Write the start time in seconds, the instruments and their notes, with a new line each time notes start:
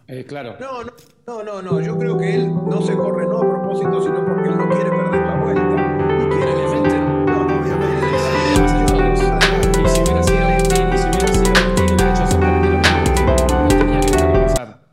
1.70 harp E3 G4
1.92 harp G3
2.13 harp F#4
2.34 harp B3 G4
2.55 harp F#3
2.66 harp A4
2.78 harp E4
2.88 harp B4
2.99 harp E3 C5
3.42 harp G4
3.63 harp G3
3.84 harp E3 F#4
4.06 harp B3 G4
4.27 harp F#3
4.38 harp A4
4.48 harp E4
4.59 harp B4
4.70 harp F#3 C5
4.92 harp F#4 B4
5.12 harp E2 G4
5.35 harp D3
5.56 harp E2 F#4
5.77 harp G3 G4
5.99 harp E2
6.09 harp A4
6.20 harp C4
6.31 harp B4
6.41 harp E2 C5
6.63 harp D4
6.84 harp E2 G4
7.06 harp D3
7.27 harp E2 F#4
7.49 harp G3 G4
7.70 harp E2, reverse cymbal
7.81 harp A4
7.92 harp C4
8.02 harp B4
8.13 harp E2 C5
8.34 harp D4 B4
8.56 808-style bass E1, harp E3 G4, flute F#5, closed hi-hat
8.78 harp G3
8.88 808-style bass E1, closed hi-hat
8.99 harp F#4, flute G5
9.20 harp B3 G4
9.31 808-style bass D1
9.41 harp F#3, clap
9.47 808-style bass E1
9.52 harp A4
9.63 808-style bass E1, harp E4, closed hi-hat
9.74 harp B4, closed hi-hat
9.84 808-style bass E1, harp E3 C5, flute E5
9.95 closed hi-hat
10.06 808-style bass E2, flute F#5, closed hi-hat
10.27 808-style bass E1, harp G4, flute G5, closed hi-hat
10.49 harp G3
10.59 closed hi-hat
10.65 closed hi-hat
10.70 harp E3 F#4, flute F#5, closed hi-hat
10.75 closed hi-hat
10.91 harp B3 G4
11.12 808-style bass B1, harp F#3, closed hi-hat
11.20 808-style bass E1, harp A4, closed hi-hat
11.27 closed hi-hat
11.34 808-style bass E1, harp E4, closed hi-hat
11.45 harp B4, closed hi-hat
11.56 harp F#3 C5, clap
11.77 808-style bass E2, harp F#4 B4, closed hi-hat
11.88 closed hi-hat
11.98 808-style bass E1, harp E2 G4, flute F#5, closed hi-hat
12.20 harp D3
12.31 808-style bass E2, closed hi-hat
12.41 harp E2 F#4, flute G5
12.63 harp G3 G4
12.84 harp E2, clap
12.95 harp A4
13.06 808-style bass B1, harp C4, closed hi-hat
13.17 harp B4, closed hi-hat
13.27 808-style bass B1, harp E2 C5, flute E5
13.38 closed hi-hat
13.49 harp D4, flute F#5, closed hi-hat
13.59 808-style bass E2
13.70 808-style bass E1, harp E2 G4, flute G5, closed hi-hat
13.81 cross-stick
13.92 harp D3
14.02 closed hi-hat
14.08 closed hi-hat
14.13 harp E2 F#4, 808-style bass E2, flute E5, closed hi-hat
14.18 closed hi-hat
14.34 808-style bass E1, harp G3 G4